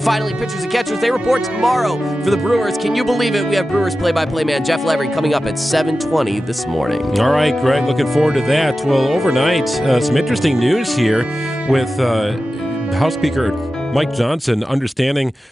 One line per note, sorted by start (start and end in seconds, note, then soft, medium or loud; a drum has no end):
0.00 0.26 C#3 medium
0.00 0.29 F#3 medium
0.00 0.23 D4 medium
0.00 0.88 F#4 medium
0.29 0.56 D3 medium
0.29 2.29 F#3 medium
0.29 frame drum medium
0.59 0.79 F#4 medium
0.86 1.27 D4 medium
0.86 1.15 G4 medium
1.15 1.68 A2 medium
1.15 1.60 F#4 medium
1.15 frame drum soft
1.44 1.64 E4 medium
1.59 1.73 E4 medium
1.71 2.24 D3 medium
1.71 2.02 D4 medium
1.71 1.92 F#4 medium
1.71 frame drum soft
2.00 2.73 C#4 medium
2.00 2.20 D4 medium
2.27 2.54 G2 medium
2.27 4.01 A3 medium
2.27 frame drum medium
2.57 2.77 F#4 medium
2.71 3.01 D4 medium
2.85 3.26 D3 medium
2.85 5.21 G4 medium
2.99 3.69 C#4 loud
3.13 3.67 D3 medium
3.13 frame drum soft
3.41 3.62 E4 medium
3.69 4.24 G2 medium
3.69 4.02 C#4 medium
3.69 3.91 F#4 medium
3.69 frame drum soft
3.99 4.27 B3 medium
3.99 4.20 E4 medium
4.18 4.29 C4 medium
4.26 4.54 A2 medium
4.26 5.67 A3 loud
4.26 6.00 C#4 loud
4.26 frame drum medium
4.56 4.77 F#4 medium
4.56 frame drum soft
4.84 5.26 C#4 medium
4.84 frame drum soft
5.13 5.67 C#3 medium
5.13 frame drum medium
5.42 5.63 E4 medium
5.70 6.26 A2 medium
5.70 6.02 C#4 medium
5.70 5.92 F#4 medium
5.70 frame drum soft
6.00 6.88 B3 medium
6.00 6.21 D4 medium
6.29 6.56 B2 medium
6.29 8.32 B3 medium
6.29 frame drum medium
6.58 6.79 F#4 medium
6.87 7.15 A3 medium
6.87 7.29 D4 medium
7.17 7.70 F#2 medium
7.17 7.61 B3 medium
7.17 frame drum medium
7.45 7.66 E4 medium
7.60 7.73 C#4 medium
7.74 8.27 B2 medium
7.74 7.87 D4 medium
7.74 7.95 F#4 medium
7.74 frame drum soft
8.02 8.23 D4 medium
8.02 8.84 E4 medium
8.31 8.57 D3 medium
8.31 10.31 A3 medium
8.31 frame drum medium
8.60 8.80 F#4 medium
8.86 9.30 D4 medium
8.86 9.17 F#4 medium
9.14 9.70 A2 medium
9.14 9.60 E4 medium
9.14 11.19 B4 medium
9.14 frame drum soft
9.45 9.66 E4 medium
9.58 9.74 D4 medium
9.73 10.26 D3 medium
9.73 9.95 E4 medium
9.73 9.94 F#4 medium
9.73 frame drum soft
9.95 10.04 E4 medium
10.01 10.22 D4 medium
10.01 10.75 D4 medium
10.30 10.57 G2 medium
10.30 12.03 F#3 medium
10.30 frame drum medium
10.59 10.79 F#4 medium
10.73 11.00 F#4 medium
10.87 11.29 D4 medium
11.01 11.73 E4 loud
11.16 11.69 D3 medium
11.16 frame drum medium
11.45 11.65 E4 medium
11.72 12.26 G2 medium
11.72 12.00 C#4 medium
11.72 11.94 F#4 medium
11.72 frame drum soft
12.01 12.31 B3 medium
12.01 12.23 E4 medium
12.29 12.57 A2 medium
12.29 14.06 E3 medium
12.29 14.03 C#4 medium
12.29 14.23 A4 medium
12.29 frame drum medium
12.58 12.79 E4 medium
12.58 frame drum soft
12.88 13.29 C#4 medium
12.88 frame drum soft
13.15 13.70 E2 medium
13.15 frame drum soft
13.45 13.66 D4 medium
13.45 frame drum soft
13.74 14.23 C#3 medium
13.74 13.95 E4 medium
13.74 frame drum soft
14.03 14.23 A3 medium
14.03 14.23 C#4 medium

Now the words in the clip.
Finally, pitchers and catchers they report tomorrow for the Brewers. Can you believe it? We have Brewers play-by-play man Jeff Levering coming up at 7:20 this morning. All right, Greg, looking forward to that. Well, overnight, uh, some interesting news here with uh, House Speaker Mike Johnson understanding